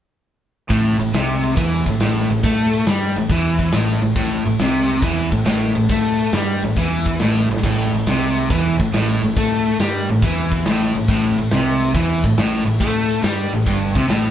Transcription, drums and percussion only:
0.70 kick loud
0.70 ride medium
1.00 ride medium
1.14 snare loud
1.14 ride medium
1.43 ride medium
1.51 snare soft
1.57 kick loud
1.57 ride loud
1.86 kick medium
1.86 ride medium
2.00 snare loud
2.00 ride loud
2.30 ride medium
2.38 snare soft
2.44 kick loud
2.44 ride medium
2.73 ride medium
2.86 snare loud
2.86 ride medium
3.16 ride medium
3.29 kick loud
3.29 ride medium
3.59 kick medium
3.59 ride medium
3.72 snare loud
3.72 ride medium
4.02 ride medium
4.10 snare soft
4.16 kick loud
4.16 ride medium
4.45 ride medium
4.59 snare loud
4.59 ride medium
4.89 ride medium
4.96 snare soft
5.02 kick loud
5.02 ride loud
5.32 kick medium
5.32 ride medium
5.45 snare loud
5.45 ride medium
5.75 ride medium
5.89 kick loud
5.89 ride loud
6.19 ride medium
6.33 snare loud
6.33 ride medium
6.62 ride medium
6.70 snare soft
6.76 kick loud
6.76 ride medium
7.06 kick medium
7.06 ride medium
7.19 snare loud
7.19 ride medium
7.50 snare medium
7.57 snare medium
7.63 kick loud
7.63 crash medium
7.63 ride medium
7.92 ride medium
8.07 snare loud
8.07 ride medium
8.36 ride medium
8.44 snare soft
8.50 kick loud
8.50 ride medium
8.80 kick medium
8.80 ride medium
8.94 snare loud
8.94 ride loud
9.23 ride medium
9.31 snare soft
9.36 kick loud
9.36 ride medium
9.65 ride medium
9.79 snare loud
9.79 ride loud
10.08 ride medium
10.22 kick loud
10.22 ride loud
10.51 kick medium
10.51 ride medium
10.65 snare loud
10.65 ride medium
10.95 ride medium
11.02 snare soft
11.08 kick loud
11.08 ride medium
11.37 ride medium
11.51 snare loud
11.51 ride medium
11.80 ride medium
11.88 snare soft
11.95 kick loud
11.95 ride medium
12.24 kick medium
12.24 ride medium
12.37 snare loud
12.37 ride loud
12.67 ride medium
12.80 kick loud
12.80 ride loud
13.09 ride medium
13.24 snare loud
13.24 ride medium
13.53 ride medium
13.61 snare soft
13.66 kick loud
13.66 ride loud
13.95 kick medium
13.95 ride medium
14.09 snare loud
14.09 ride loud

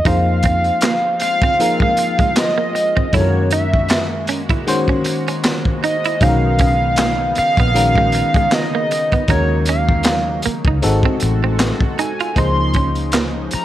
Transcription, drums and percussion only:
0.05 kick loud
0.05 closed hi-hat medium
0.43 kick medium
0.43 closed hi-hat medium
0.64 closed hi-hat soft
0.81 snare loud
0.81 clap loud
0.81 closed hi-hat medium
1.20 closed hi-hat medium
1.42 kick loud
1.42 closed hi-hat soft
1.60 closed hi-hat medium
1.80 kick loud
1.97 closed hi-hat medium
2.19 kick loud
2.19 closed hi-hat soft
2.36 snare loud
2.36 clap medium
2.36 closed hi-hat medium
2.75 closed hi-hat medium
2.97 kick medium
3.13 kick loud
3.13 closed hi-hat medium
3.51 closed hi-hat medium
3.74 kick medium
3.89 snare loud
3.89 clap loud
3.89 closed hi-hat medium
4.27 closed hi-hat medium
4.49 kick loud
4.49 closed hi-hat soft
4.67 closed hi-hat medium
4.88 kick medium
5.04 closed hi-hat medium
5.28 closed hi-hat soft
5.43 snare loud
5.43 clap loud
5.43 closed hi-hat medium
5.65 kick medium
5.83 closed hi-hat medium
6.04 closed hi-hat soft
6.21 kick loud
6.21 closed hi-hat medium
6.59 kick loud
6.59 closed hi-hat medium
6.96 snare loud
6.96 clap loud
6.96 closed hi-hat medium
7.35 closed hi-hat medium
7.57 kick loud
7.57 closed hi-hat soft
7.75 closed hi-hat medium
7.95 kick medium
8.12 closed hi-hat medium
8.34 kick loud
8.34 closed hi-hat soft
8.51 snare loud
8.51 clap medium
8.51 closed hi-hat medium
8.91 closed hi-hat medium
9.12 kick medium
9.12 closed hi-hat soft
9.28 kick loud
9.28 closed hi-hat medium
9.65 closed hi-hat medium
9.89 kick medium
10.03 snare loud
10.03 clap loud
10.03 closed hi-hat medium
10.42 closed hi-hat medium
10.65 kick loud
10.82 closed hi-hat medium
11.03 kick medium
11.20 closed hi-hat medium
11.59 snare loud
11.59 clap loud
11.59 closed hi-hat medium
11.81 kick loud
11.99 closed hi-hat medium
12.20 closed hi-hat soft
12.36 kick loud
12.36 closed hi-hat medium
12.74 kick medium
12.74 closed hi-hat medium
12.95 closed hi-hat soft
13.12 snare loud
13.12 clap loud
13.12 closed hi-hat medium
13.51 closed hi-hat medium

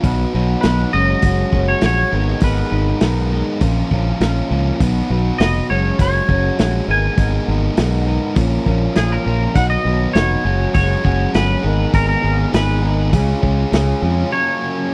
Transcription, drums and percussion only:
0.04 kick loud
0.04 open hi-hat soft
0.63 snare loud
0.63 open hi-hat soft
1.22 kick loud
1.22 open hi-hat medium
1.53 kick medium
1.81 snare loud
1.81 open hi-hat soft
2.40 kick loud
2.40 open hi-hat soft
3.01 snare loud
3.01 open hi-hat medium
3.61 kick loud
3.61 open hi-hat medium
3.91 kick medium
4.21 snare loud
4.21 open hi-hat soft
4.80 kick loud
4.80 open hi-hat soft
5.40 snare loud
5.40 open hi-hat soft
5.99 kick loud
5.99 open hi-hat medium
6.29 kick medium
6.59 snare loud
6.59 open hi-hat soft
7.18 kick loud
7.18 open hi-hat medium
7.77 snare loud
7.77 open hi-hat medium
8.36 kick loud
8.36 open hi-hat medium
8.66 kick medium
8.96 snare loud
8.96 open hi-hat soft
9.55 kick loud
9.55 open hi-hat soft
10.15 snare loud
10.15 open hi-hat soft
10.74 kick loud
10.74 open hi-hat medium
11.05 kick medium
11.34 snare loud
11.34 open hi-hat soft
11.94 kick loud
11.94 open hi-hat medium
12.54 snare loud
12.54 open hi-hat medium
13.13 kick loud
13.13 open hi-hat medium
13.43 kick medium
13.73 snare loud
13.73 open hi-hat medium

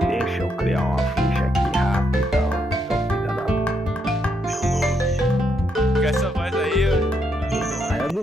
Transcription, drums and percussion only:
0.02 calabash thump medium
0.02 calabash click soft
0.21 calabash click medium
0.31 calabash click soft
0.40 calabash thump medium
0.40 calabash click soft
0.50 calabash click soft
0.78 calabash thump medium
0.78 calabash click medium
1.07 calabash click soft
1.17 calabash thump medium
1.36 calabash click medium
1.55 calabash thump medium
1.65 calabash click soft
1.75 calabash click soft
1.94 calabash thump medium
1.94 calabash click medium
2.04 calabash click soft
2.23 calabash click soft
2.32 calabash thump medium
2.52 calabash click medium
2.61 calabash click soft
2.71 calabash thump medium
2.71 calabash click soft
3.00 calabash click soft
3.10 calabash thump medium
3.10 calabash click medium
3.39 calabash click soft
3.48 calabash thump medium
3.58 calabash click soft
3.67 calabash click medium
3.77 calabash click soft
3.87 calabash thump medium
3.96 calabash click soft
4.15 calabash click soft
4.24 calabash thump medium
4.24 calabash click medium
4.53 calabash click medium
4.62 calabash thump medium
4.82 calabash click medium
5.11 calabash thump soft
5.30 calabash click soft
5.40 calabash click soft
5.50 calabash click soft
5.60 calabash thump medium
5.69 calabash click soft
5.88 calabash click soft
6.07 calabash thump soft
6.16 calabash click medium
6.26 calabash click soft
6.64 calabash click soft
6.74 calabash click soft
6.93 calabash thump medium
7.12 calabash click medium
7.42 calabash thump soft
7.61 calabash click soft
7.71 calabash click soft
7.81 calabash click soft
7.90 calabash thump medium
8.00 calabash click soft

